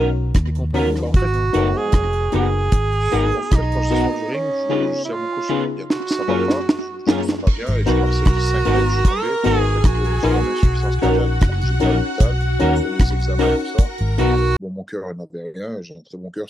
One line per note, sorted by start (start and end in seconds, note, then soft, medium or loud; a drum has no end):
0.00 0.31 B1 medium
0.34 1.16 D#2 medium
0.34 kick loud
0.34 cross-stick loud
0.34 closed hi-hat medium
0.55 closed hi-hat soft
0.74 0.87 B3 medium
0.74 0.87 C#4 medium
0.74 0.88 D#4 medium
0.74 0.87 D#4 medium
0.74 0.88 F#4 medium
0.74 0.88 A#4 loud
0.74 0.88 A#4 medium
0.74 open hi-hat medium
0.96 cross-stick medium
1.14 1.49 G#1 loud
1.14 1.79 F#4 loud
1.14 kick loud
1.14 closed hi-hat medium
1.34 closed hi-hat soft
1.53 1.72 F#1 medium
1.53 1.67 B3 medium
1.53 1.67 D#4 medium
1.53 1.66 D#4 medium
1.53 1.67 F#4 medium
1.53 1.67 A#4 medium
1.53 1.67 B4 loud
1.53 closed hi-hat medium
1.77 2.34 G#4 loud
1.92 2.28 F1 medium
1.92 kick loud
1.92 cross-stick loud
1.92 closed hi-hat medium
2.13 closed hi-hat soft
2.32 2.68 F#1 medium
2.32 2.46 B3 medium
2.32 2.46 D#4 medium
2.32 2.46 F#4 medium
2.32 3.57 G#4 loud
2.32 2.46 A#4 medium
2.32 2.46 B4 medium
2.32 closed hi-hat medium
2.72 3.08 G#1 loud
2.72 kick loud
2.72 closed hi-hat medium
2.92 closed hi-hat soft
3.12 3.30 G#1 medium
3.12 3.25 B3 medium
3.12 3.25 D#4 medium
3.12 3.25 F#4 medium
3.12 3.25 A#4 loud
3.12 3.25 B4 medium
3.12 closed hi-hat medium
3.32 closed hi-hat soft
3.51 4.05 B1 medium
3.51 4.32 D#4 medium
3.51 kick loud
3.51 cross-stick loud
3.51 closed hi-hat medium
3.72 closed hi-hat soft
3.90 4.04 B3 medium
3.90 4.04 D#4 medium
3.90 4.04 F#4 medium
3.90 4.04 A#4 medium
3.90 4.04 B4 medium
3.90 open hi-hat medium
4.34 5.01 C#4 medium
4.69 4.83 C#3 medium
4.69 4.83 B3 medium
4.69 4.83 C#4 medium
4.69 4.83 D#4 medium
4.69 4.83 F4 medium
4.69 4.83 G#4 medium
4.69 4.83 B4 medium
5.05 5.14 E4 medium
5.13 5.64 F4 medium
5.49 5.63 C#3 medium
5.49 5.63 B3 medium
5.49 5.62 C#4 medium
5.49 5.63 D#4 medium
5.49 5.62 F4 medium
5.49 5.63 F4 medium
5.49 5.63 G#4 medium
5.49 5.62 B4 medium
5.90 7.05 F#4 medium
5.90 snare medium
6.11 snare medium
6.28 6.41 F#2 medium
6.28 6.41 A#3 medium
6.28 6.41 C#4 medium
6.28 6.42 C#4 medium
6.28 6.42 F4 medium
6.28 6.41 F4 medium
6.28 6.42 G#4 loud
6.28 6.42 A#4 medium
6.50 snare medium
6.69 snare medium
7.06 7.20 F#2 medium
7.06 7.20 A#3 medium
7.06 7.20 C#4 medium
7.06 7.21 F4 medium
7.06 7.21 G#4 medium
7.06 7.21 A#4 medium
7.06 snare loud
7.29 snare medium
7.47 9.41 A#4 medium
7.47 9.41 A#5 medium
7.47 kick loud
7.47 crash medium
7.67 7.85 G#1 loud
7.67 closed hi-hat medium
7.86 8.22 B1 medium
7.86 8.00 B3 medium
7.86 8.00 D#4 medium
7.86 7.99 D#4 medium
7.86 8.00 F#4 medium
7.86 9.09 F#4 loud
7.86 8.00 A#4 medium
7.86 8.00 B4 loud
7.86 closed hi-hat medium
8.06 closed hi-hat soft
8.25 8.61 B1 loud
8.25 kick loud
8.25 cross-stick loud
8.25 closed hi-hat medium
8.46 closed hi-hat medium
8.65 9.01 G#1 medium
8.65 8.79 B3 medium
8.65 8.79 D#4 medium
8.65 8.78 D#4 medium
8.65 8.79 F#4 medium
8.65 8.79 A#4 loud
8.65 8.79 B4 medium
8.65 closed hi-hat medium
8.86 closed hi-hat soft
9.05 9.46 A#4 loud
9.05 kick loud
9.05 closed hi-hat loud
9.25 closed hi-hat soft
9.44 9.80 G#1 medium
9.44 9.57 B3 medium
9.44 9.57 D#4 medium
9.44 9.58 F#4 medium
9.44 10.61 G#4 medium
9.44 9.88 G#4 loud
9.44 9.58 A#4 loud
9.44 9.58 B4 medium
9.44 10.61 G#5 medium
9.44 closed hi-hat medium
9.84 10.19 A#1 medium
9.84 10.24 F#4 medium
9.84 kick loud
9.84 cross-stick loud
9.84 closed hi-hat loud
10.05 closed hi-hat soft
10.23 10.42 A#1 medium
10.23 10.36 B3 medium
10.23 10.37 D#4 medium
10.23 10.36 D#4 medium
10.23 10.37 F#4 medium
10.23 10.36 F#4 medium
10.23 10.99 F#4 medium
10.23 10.37 A#4 loud
10.23 10.37 B4 medium
10.23 cross-stick medium
10.23 open hi-hat medium
10.44 closed hi-hat soft
10.63 10.98 B1 loud
10.63 13.75 F#4 medium
10.63 13.75 F#5 medium
10.63 kick loud
10.63 closed hi-hat medium
10.82 closed hi-hat medium
11.02 11.38 A#1 medium
11.02 11.16 C#4 medium
11.02 11.15 D#4 medium
11.02 11.16 D#4 medium
11.02 11.16 F#4 medium
11.02 11.15 F#4 medium
11.02 11.16 A#4 loud
11.02 11.16 A#4 medium
11.02 closed hi-hat medium
11.41 11.60 F#1 medium
11.41 kick loud
11.41 cross-stick loud
11.41 closed hi-hat medium
11.61 11.80 B1 loud
11.61 closed hi-hat medium
11.80 12.00 A#1 medium
11.80 11.94 C#4 medium
11.80 11.94 D#4 medium
11.80 11.94 F#4 medium
11.80 11.95 F#4 medium
11.80 11.94 A#4 loud
11.80 11.95 A#4 loud
11.80 closed hi-hat medium
12.20 12.56 B1 loud
12.20 kick loud
12.20 closed hi-hat medium
12.41 closed hi-hat soft
12.59 12.79 D#2 loud
12.59 12.73 C#4 loud
12.59 12.74 D#4 medium
12.59 12.73 D#4 medium
12.59 12.74 F#4 medium
12.59 12.74 A#4 loud
12.59 12.74 A#4 medium
12.59 closed hi-hat medium
12.99 13.53 B1 loud
12.99 kick loud
12.99 cross-stick loud
12.99 closed hi-hat medium
13.20 closed hi-hat soft
13.39 13.52 C#4 medium
13.39 13.53 D#4 medium
13.39 13.52 D#4 medium
13.39 13.53 F#4 medium
13.39 13.53 A#4 loud
13.39 13.53 A#4 medium
13.39 cross-stick medium
13.39 open hi-hat medium
13.60 closed hi-hat soft
13.78 14.57 A#4 medium
13.78 14.57 A#5 medium
13.78 kick loud
13.78 closed hi-hat loud
13.98 14.17 G#1 loud
13.98 closed hi-hat medium
14.18 14.54 B1 loud
14.18 14.32 B3 medium
14.18 14.31 D#4 medium
14.18 14.32 D#4 medium
14.18 14.32 F#4 medium
14.18 14.31 F#4 medium
14.18 14.57 F#4 loud
14.18 14.32 A#4 medium
14.18 14.32 B4 loud
14.18 closed hi-hat medium
14.38 closed hi-hat soft